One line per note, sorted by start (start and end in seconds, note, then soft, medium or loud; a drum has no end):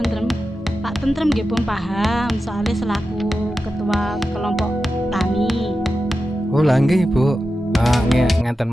0.00 8.41 G#3 medium
0.00 8.41 E4 medium
0.00 3.60 C#5 medium
0.00 2.33 E5 medium
0.05 mid tom soft
0.30 mid tom medium
0.67 mid tom soft
0.96 mid tom medium
1.32 mid tom soft
1.57 mid tom medium
2.04 mid tom soft
2.23 8.41 F#5 medium
2.30 mid tom medium
2.66 mid tom soft
2.95 mid tom medium
3.32 mid tom soft
3.50 7.75 B4 medium
3.57 mid tom medium
3.93 mid tom soft
4.22 mid tom medium
4.59 mid tom soft
4.84 mid tom medium
5.21 mid tom medium
5.50 mid tom medium
5.86 mid tom soft
6.11 mid tom medium
7.75 7.92 C#2 loud
7.75 kick loud
7.75 impact medium
7.86 closed hi-hat soft
7.86 mid tom medium
7.93 kick medium
7.93 closed hi-hat medium
8.09 8.41 C#5 medium
8.09 8.41 E5 medium
8.09 mid tom medium
8.30 8.41 D#2 medium
8.30 closed hi-hat medium